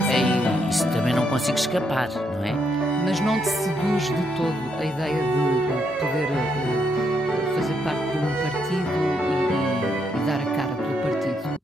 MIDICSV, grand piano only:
0, 0, Header, 1, 2, 480
1, 0, Start_track
1, 0, Key_signature, 2, "major"
1, 0, Tempo, 668151
1, 807, Time_signature, 2, 2, 24, 8
1, 2250, Tempo, 636943
1, 7050, Tempo, 650054
1, 8575, End_track
2, 0, Start_track
2, 0, Title_t, "Grand piano"
2, 0, Program_c, 0, 0
2, 0, Note_on_c, 0, 31, 74
2, 0, Note_on_c, 0, 43, 79
2, 2, Control_c, 0, 64, 127
2, 83, Note_off_c, 0, 31, 0
2, 83, Note_off_c, 0, 43, 0
2, 90, Note_on_c, 0, 59, 55
2, 92, Note_on_c, 0, 62, 53
2, 97, Note_on_c, 0, 74, 59
2, 300, Note_off_c, 0, 59, 0
2, 301, Note_off_c, 0, 62, 0
2, 304, Note_off_c, 0, 74, 0
2, 326, Note_on_c, 0, 44, 67
2, 327, Note_on_c, 0, 32, 60
2, 337, Control_c, 0, 64, 0
2, 457, Control_c, 0, 64, 127
2, 557, Note_off_c, 0, 44, 0
2, 558, Note_off_c, 0, 32, 0
2, 571, Note_on_c, 0, 59, 46
2, 574, Note_on_c, 0, 64, 52
2, 578, Note_on_c, 0, 74, 54
2, 787, Note_off_c, 0, 59, 0
2, 789, Note_off_c, 0, 64, 0
2, 791, Note_off_c, 0, 74, 0
2, 812, Note_on_c, 0, 33, 59
2, 813, Note_on_c, 0, 45, 65
2, 822, Control_c, 0, 64, 0
2, 934, Control_c, 0, 64, 127
2, 1047, Note_off_c, 0, 33, 0
2, 1047, Note_off_c, 0, 45, 0
2, 1056, Note_on_c, 0, 57, 44
2, 1062, Note_on_c, 0, 66, 45
2, 1062, Note_on_c, 0, 74, 51
2, 1273, Note_off_c, 0, 57, 0
2, 1276, Note_off_c, 0, 66, 0
2, 1276, Note_off_c, 0, 74, 0
2, 1295, Note_on_c, 0, 45, 57
2, 1296, Note_on_c, 0, 33, 53
2, 1310, Control_c, 0, 64, 0
2, 1453, Control_c, 0, 64, 127
2, 1531, Note_off_c, 0, 45, 0
2, 1532, Note_off_c, 0, 33, 0
2, 1543, Note_on_c, 0, 57, 45
2, 1546, Note_on_c, 0, 64, 45
2, 1552, Note_on_c, 0, 73, 53
2, 1757, Note_off_c, 0, 57, 0
2, 1759, Note_off_c, 0, 64, 0
2, 1762, Note_off_c, 0, 73, 0
2, 1785, Note_on_c, 0, 38, 64
2, 1793, Control_c, 0, 64, 0
2, 1919, Control_c, 0, 64, 127
2, 2016, Note_on_c, 0, 66, 42
2, 2016, Note_on_c, 0, 74, 49
2, 2227, Note_off_c, 0, 66, 0
2, 2227, Note_off_c, 0, 74, 0
2, 2238, Note_off_c, 0, 38, 0
2, 2249, Note_on_c, 0, 38, 58
2, 2263, Control_c, 0, 64, 0
2, 2385, Control_c, 0, 64, 127
2, 2500, Note_on_c, 0, 67, 50
2, 2500, Note_on_c, 0, 74, 52
2, 2715, Note_off_c, 0, 67, 0
2, 2715, Note_off_c, 0, 74, 0
2, 2721, Note_off_c, 0, 38, 0
2, 2741, Note_on_c, 0, 38, 63
2, 2749, Control_c, 0, 64, 0
2, 2895, Control_c, 0, 64, 127
2, 2981, Note_on_c, 0, 45, 41
2, 3217, Note_on_c, 0, 57, 47
2, 3365, Note_off_c, 0, 45, 0
2, 3454, Note_on_c, 0, 73, 49
2, 3602, Note_off_c, 0, 57, 0
2, 3674, Note_off_c, 0, 38, 0
2, 3697, Note_off_c, 0, 73, 0
2, 3698, Note_on_c, 0, 38, 58
2, 3715, Control_c, 0, 64, 0
2, 3815, Control_c, 0, 64, 127
2, 3945, Note_on_c, 0, 66, 45
2, 3948, Note_on_c, 0, 69, 50
2, 4160, Note_off_c, 0, 66, 0
2, 4161, Note_off_c, 0, 69, 0
2, 4166, Note_off_c, 0, 38, 0
2, 4181, Note_on_c, 0, 33, 53
2, 4196, Control_c, 0, 64, 0
2, 4301, Control_c, 0, 64, 127
2, 4423, Note_on_c, 0, 67, 43
2, 4427, Note_on_c, 0, 69, 50
2, 4639, Note_off_c, 0, 67, 0
2, 4641, Note_off_c, 0, 69, 0
2, 4648, Note_off_c, 0, 33, 0
2, 4665, Note_on_c, 0, 38, 66
2, 4677, Control_c, 0, 64, 0
2, 4788, Control_c, 0, 64, 127
2, 4901, Note_on_c, 0, 45, 50
2, 5142, Note_on_c, 0, 57, 47
2, 5283, Note_off_c, 0, 45, 0
2, 5378, Note_on_c, 0, 69, 55
2, 5523, Note_off_c, 0, 57, 0
2, 5590, Note_off_c, 0, 38, 0
2, 5612, Note_on_c, 0, 37, 66
2, 5617, Note_off_c, 0, 69, 0
2, 5632, Control_c, 0, 64, 0
2, 5767, Control_c, 0, 64, 127
2, 5854, Note_on_c, 0, 67, 46
2, 5859, Note_on_c, 0, 69, 48
2, 6067, Note_off_c, 0, 67, 0
2, 6070, Note_off_c, 0, 69, 0
2, 6074, Note_off_c, 0, 37, 0
2, 6087, Note_on_c, 0, 38, 58
2, 6106, Control_c, 0, 64, 0
2, 6215, Control_c, 0, 64, 127
2, 6322, Note_on_c, 0, 66, 52
2, 6324, Note_on_c, 0, 69, 56
2, 6540, Note_off_c, 0, 66, 0
2, 6541, Note_off_c, 0, 69, 0
2, 6551, Note_off_c, 0, 38, 0
2, 6563, Note_on_c, 0, 42, 67
2, 6581, Control_c, 0, 64, 0
2, 6716, Control_c, 0, 64, 127
2, 6810, Note_on_c, 0, 62, 51
2, 6813, Note_on_c, 0, 69, 56
2, 7027, Note_off_c, 0, 62, 0
2, 7028, Note_off_c, 0, 69, 0
2, 7033, Note_off_c, 0, 42, 0
2, 7046, Note_on_c, 0, 43, 62
2, 7064, Control_c, 0, 64, 0
2, 7178, Control_c, 0, 64, 127
2, 7288, Note_on_c, 0, 62, 49
2, 7288, Note_on_c, 0, 67, 53
2, 7500, Note_off_c, 0, 62, 0
2, 7501, Note_off_c, 0, 67, 0
2, 7507, Note_off_c, 0, 43, 0
2, 7519, Note_on_c, 0, 45, 66
2, 7538, Control_c, 0, 64, 0
2, 7644, Control_c, 0, 64, 127
2, 7758, Note_on_c, 0, 62, 44
2, 7763, Note_on_c, 0, 66, 47
2, 7973, Note_off_c, 0, 62, 0
2, 7976, Note_off_c, 0, 66, 0
2, 7982, Note_off_c, 0, 45, 0
2, 8001, Note_on_c, 0, 45, 59
2, 8012, Control_c, 0, 64, 0
2, 8157, Control_c, 0, 64, 127
2, 8239, Note_on_c, 0, 61, 40
2, 8239, Note_on_c, 0, 64, 42
2, 8461, Note_off_c, 0, 61, 0
2, 8461, Note_off_c, 0, 64, 0
2, 8473, Note_off_c, 0, 45, 0
2, 8484, Note_on_c, 0, 38, 56
2, 8501, Control_c, 0, 64, 0
2, 8575, Note_off_c, 0, 38, 0
2, 8575, End_track
0, 0, End_of_file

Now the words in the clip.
isso, é, isso, também não consigo escapar, não é? Mas não te seduz de todo a ideia de uh, poder fazer parte de um partido e, e, e dar a cara pelo partido?